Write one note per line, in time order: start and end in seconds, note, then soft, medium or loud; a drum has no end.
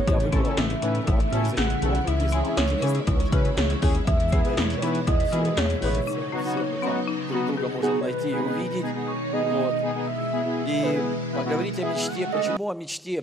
0.00 4.04 C#3 medium
0.00 0.59 C#5 loud
0.07 0.43 A1 loud
0.07 4.03 E3 medium
0.07 2.06 A3 medium
0.07 6.03 E4 medium
0.07 0.24 E4 medium
0.07 kick loud
0.07 closed hi-hat medium
0.20 closed hi-hat medium
0.32 0.41 C#4 medium
0.32 0.49 C#4 medium
0.32 0.41 E4 medium
0.32 0.41 A4 medium
0.32 kick medium
0.32 closed hi-hat medium
0.45 0.62 C#4 medium
0.45 0.62 E4 medium
0.45 0.62 A4 medium
0.45 closed hi-hat soft
0.57 0.75 A1 loud
0.57 0.74 E4 medium
0.57 1.07 E5 loud
0.57 snare loud
0.57 closed hi-hat medium
0.70 closed hi-hat medium
0.82 1.00 A2 loud
0.82 1.00 C#4 medium
0.82 0.99 D#4 medium
0.82 1.00 E4 medium
0.82 1.00 B4 medium
0.82 closed hi-hat medium
0.95 closed hi-hat soft
1.07 1.25 A1 loud
1.07 1.24 E4 medium
1.07 1.54 E5 loud
1.07 kick loud
1.07 closed hi-hat medium
1.20 closed hi-hat medium
1.32 1.50 A2 loud
1.32 1.50 C#4 medium
1.32 1.50 E4 medium
1.32 1.49 F#4 medium
1.32 1.50 A4 medium
1.32 closed hi-hat medium
1.45 closed hi-hat medium
1.57 1.75 A1 medium
1.57 1.74 G#4 medium
1.57 2.09 F#5 loud
1.57 snare loud
1.57 closed hi-hat medium
1.70 closed hi-hat medium
1.82 2.00 B1 loud
1.82 2.00 C#4 medium
1.82 2.00 E4 medium
1.82 1.99 G#4 medium
1.82 2.00 A4 medium
1.82 closed hi-hat medium
1.95 closed hi-hat medium
2.07 2.42 C#2 loud
2.07 6.03 G#3 medium
2.07 2.24 E4 medium
2.07 2.57 E5 loud
2.07 closed hi-hat medium
2.20 closed hi-hat medium
2.32 2.49 C#4 medium
2.32 2.41 C#4 medium
2.32 2.41 E4 medium
2.32 2.41 G#4 medium
2.32 closed hi-hat medium
2.45 2.62 C#4 medium
2.45 2.62 E4 medium
2.45 2.62 G#4 medium
2.45 closed hi-hat soft
2.57 2.75 C#2 medium
2.57 2.74 E4 medium
2.57 3.04 C#5 loud
2.57 snare loud
2.57 closed hi-hat medium
2.70 closed hi-hat medium
2.82 3.00 C#3 loud
2.82 3.00 C#4 medium
2.82 2.99 D#4 medium
2.82 3.00 E4 medium
2.82 3.00 G#4 medium
2.82 closed hi-hat medium
2.95 closed hi-hat soft
3.07 3.25 C#2 loud
3.07 3.24 E4 medium
3.07 3.54 C#5 loud
3.07 kick loud
3.07 closed hi-hat medium
3.20 closed hi-hat soft
3.32 3.50 C#3 loud
3.32 3.50 C#4 medium
3.32 3.50 E4 medium
3.32 3.49 F#4 medium
3.32 3.50 B4 medium
3.32 kick loud
3.32 closed hi-hat medium
3.45 closed hi-hat medium
3.57 3.75 C#2 medium
3.57 3.74 G#4 medium
3.57 3.92 C#5 loud
3.57 snare loud
3.57 closed hi-hat medium
3.70 closed hi-hat medium
3.82 4.00 D#2 loud
3.82 4.00 C#4 medium
3.82 4.00 E4 medium
3.82 3.99 G#4 medium
3.82 4.00 G#4 medium
3.82 kick loud
3.82 open hi-hat medium
3.95 closed hi-hat medium
4.07 4.42 E2 loud
4.07 6.05 B2 medium
4.07 6.05 E3 medium
4.07 4.24 E4 medium
4.07 4.59 E5 loud
4.07 kick loud
4.07 closed hi-hat medium
4.20 closed hi-hat medium
4.32 4.41 B3 medium
4.32 4.49 B3 medium
4.32 4.41 E4 medium
4.32 4.41 G#4 medium
4.32 kick medium
4.32 closed hi-hat medium
4.45 4.62 B3 medium
4.45 4.62 E4 medium
4.45 4.62 G#4 medium
4.45 closed hi-hat soft
4.57 4.75 E2 loud
4.57 4.74 E4 medium
4.57 5.07 C#5 loud
4.57 snare loud
4.57 closed hi-hat medium
4.70 closed hi-hat medium
4.82 5.00 E3 loud
4.82 5.00 B3 medium
4.82 4.99 D#4 medium
4.82 5.00 E4 medium
4.82 5.00 B4 medium
4.82 closed hi-hat medium
4.95 closed hi-hat medium
5.07 5.25 E2 loud
5.07 5.24 E4 medium
5.07 5.59 D#5 loud
5.07 kick loud
5.07 closed hi-hat medium
5.20 closed hi-hat medium
5.32 5.50 E3 loud
5.32 5.50 B3 medium
5.32 5.50 E4 medium
5.32 5.49 F#4 medium
5.32 5.50 G#4 medium
5.32 closed hi-hat medium
5.45 closed hi-hat medium
5.57 5.75 E2 medium
5.57 5.74 G#4 medium
5.57 5.82 C#5 loud
5.57 snare loud
5.57 closed hi-hat medium
5.70 closed hi-hat medium
5.82 6.00 A1 loud
5.82 6.00 B3 medium
5.82 6.00 E4 medium
5.82 5.99 G#4 medium
5.82 6.00 B4 medium
5.82 7.53 C#5 loud
5.82 open hi-hat medium
5.95 closed hi-hat medium
6.07 8.06 C#3 medium
6.07 8.06 F#3 medium
6.07 8.06 B3 medium
6.07 6.24 D#4 medium
6.07 8.06 D#4 medium
6.32 6.41 B3 medium
6.32 6.49 B3 medium
6.32 6.41 D#4 medium
6.32 6.41 F#4 medium
6.45 6.62 B3 medium
6.45 6.62 D#4 medium
6.45 6.62 F#4 medium
6.57 6.74 D#4 medium
6.82 7.00 B3 medium
6.82 6.99 C#4 medium
6.82 7.00 D#4 medium
6.82 7.00 F#4 loud
7.07 7.24 D#4 medium
7.32 7.50 B3 loud
7.32 7.50 D#4 medium
7.32 7.50 F#4 loud
7.32 7.49 F#4 medium
7.57 7.74 G#4 medium
7.82 8.00 B3 medium
7.82 8.00 D#4 medium
7.82 8.00 F#4 loud
7.82 8.00 G#4 loud
7.82 7.99 G#4 medium
8.01 8.09 C#5 medium
8.07 12.03 B2 medium
8.07 10.05 D#3 medium
8.07 12.57 G#3 medium
8.07 10.05 D#4 medium
8.07 8.32 B4 loud
8.32 8.41 B3 medium
8.32 8.41 D#4 medium
8.32 8.41 G#4 medium
8.32 8.79 B4 loud
8.45 8.62 B3 medium
8.45 8.62 D#4 medium
8.45 8.62 G#4 medium
8.82 8.91 B3 medium
8.82 8.91 D#4 medium
8.82 8.91 G#4 medium
8.95 9.12 B3 medium
8.95 9.12 D#4 medium
8.95 9.12 G#4 medium
9.07 9.34 C#5 loud
9.32 9.41 B3 medium
9.32 9.41 D#4 medium
9.32 9.41 G#4 medium
9.32 10.07 D#5 loud
9.45 9.62 B3 medium
9.45 9.62 D#4 medium
9.45 9.62 G#4 medium
9.82 9.91 B3 medium
9.82 9.91 D#4 medium
9.82 9.91 G#4 medium
9.95 10.08 B3 medium
9.95 10.07 D#4 medium
9.95 10.07 G#4 medium
10.07 12.06 E3 medium
10.07 12.06 E4 medium
10.07 10.84 E5 loud
10.32 10.41 B3 medium
10.32 10.41 E4 medium
10.32 10.41 G#4 medium
10.45 10.62 B3 medium
10.45 10.62 E4 medium
10.45 10.62 G#4 medium
10.82 10.91 B3 medium
10.82 10.91 E4 medium
10.82 10.91 G#4 medium
10.82 11.58 B4 loud
10.95 11.12 B3 medium
10.95 11.12 E4 medium
10.95 11.12 G#4 medium
11.32 11.41 B3 medium
11.32 11.41 E4 medium
11.32 11.41 B4 medium
11.45 11.62 B3 medium
11.45 11.62 E4 medium
11.45 11.62 F#4 loud
11.82 11.91 B3 medium
11.82 11.91 E4 medium
11.82 11.91 G#4 medium
11.82 12.09 E5 loud
11.95 12.07 B3 medium
11.95 12.07 E4 medium
11.95 12.07 G#4 medium
12.08 12.57 C#3 medium
12.08 12.57 A3 medium
12.08 12.57 F#4 medium
12.08 12.32 F#5 loud
12.32 12.41 C#4 medium
12.32 12.41 F#4 medium
12.32 12.41 A4 medium
12.32 12.57 D#5 loud
12.45 12.57 C#4 medium
12.45 12.57 F#4 medium
12.45 12.57 B4 medium